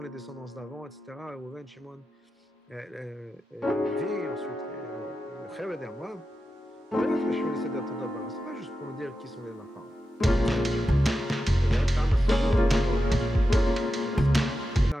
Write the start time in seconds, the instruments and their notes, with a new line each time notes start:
Already playing: felt piano A#3 C#4 F4 G#4
3.62 felt piano C#4 D#4
3.67 felt piano F#4 G#4
6.91 felt piano A3 C4
6.96 felt piano D#4 F4
10.20 upright bass A#1, felt piano G#3 A#3, kick, ride
10.25 felt piano C#4 F4
10.48 snare
10.65 ride
10.88 upright bass C#2
11.06 snare, ride
11.30 snare
11.47 upright bass F1, ride
11.71 snare
11.88 ride
12.11 kick
12.28 felt piano G#3 A#3 C#4 G#4, open hi-hat
12.50 felt piano G#3 A#3, kick
12.55 felt piano C#4 F4
12.71 snare, ride
13.12 upright bass A#1, ride
13.35 kick
13.50 felt piano G#3 A#3, kick, ride
13.54 felt piano C#4 F4
13.76 ride
13.94 ride
14.18 upright bass C#2
14.35 snare, ride
14.76 upright bass F1, kick, ride